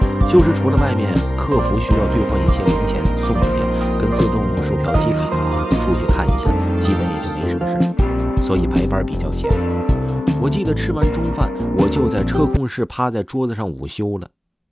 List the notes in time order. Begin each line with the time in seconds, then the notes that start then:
Already playing: A#2 G3 C4 D4 A#4 C5 D5 G5 C6
0.01 G2, kick, closed hi-hat
0.21 F5 D6, kick
0.37 A#2 G3, kick, closed hi-hat
0.43 C4 D4
0.77 A5 F6, kick, closed hi-hat
1.15 C2, snare, closed hi-hat, tambourine
1.52 A#1 C5, open hi-hat
1.59 D5
1.65 C5
1.89 C2 C3 G3 A#3 C4 D#4 C5 D#5 G5 A#5, kick, closed hi-hat
1.93 D#4 A#4
2.10 snare, closed hi-hat
2.29 C2, closed hi-hat
2.48 F5 D6, kick
2.66 G1 C3 G3 A#3 A#4 D#5 C6, snare, closed hi-hat, tambourine
2.70 D#4
3.05 A#1, kick, closed hi-hat
3.23 F5 D6, closed hi-hat
3.35 D5
3.41 C3 G3 C5, kick, closed hi-hat
3.47 A#3 D#4
3.81 G5 D#6, closed hi-hat
4.12 D5
4.18 C5, snare, closed hi-hat, tambourine
4.57 D2, closed hi-hat
4.88 F5
4.93 D#2 D#3 F#3 A#3 D#4 F4 D#5 F5 A#5 D#6, kick, closed hi-hat
4.97 F4 A#4
5.14 closed hi-hat
5.32 D#2 C5, closed hi-hat
5.52 F5 D6
5.70 A#1 D#3 F#3 A#3 F4 D#5 C6, snare, closed hi-hat, tambourine
6.08 C2 A#4, kick, closed hi-hat
6.28 F5 D6, kick, closed hi-hat
6.44 F2 D#3 G3 D4 D#4 A4 F5 G5 A5, kick
6.50 A3 D4 A4
6.85 G5 D#6
7.23 F2, tambourine
7.43 F2
7.61 F3 F4
7.80 snare
7.97 A#1 A#2 G3 G4, kick, closed hi-hat
8.01 C4 D4
8.18 snare
8.37 kick, closed hi-hat
8.56 A#1, closed hi-hat
8.75 G1, snare, closed hi-hat
9.13 F1, closed hi-hat
9.32 closed hi-hat
9.44 A#4
9.49 F2 G3 A4, kick, closed hi-hat
9.53 C4 D4
9.70 closed hi-hat
9.89 C2, kick, closed hi-hat
10.08 closed hi-hat
10.27 D2, snare, closed hi-hat
10.46 closed hi-hat
10.65 A1, closed hi-hat
10.84 closed hi-hat
11.02 A#1 A#2 G3 C4 D4 A#4, kick, closed hi-hat
11.22 snare
11.41 kick, closed hi-hat
11.60 A#1, closed hi-hat
11.77 D2 A#2 G3 C4 D4, snare, closed hi-hat
11.96 A4
12.17 A#1, closed hi-hat
12.35 G4, closed hi-hat
12.53 A#2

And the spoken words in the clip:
就是除了外面客服需要兑换一些零钱送出去，跟自动售票机卡出去看一下，基本也就没什么事，所以白班比较闲。我记得吃完中饭，我就在车控室趴在桌子上午休了。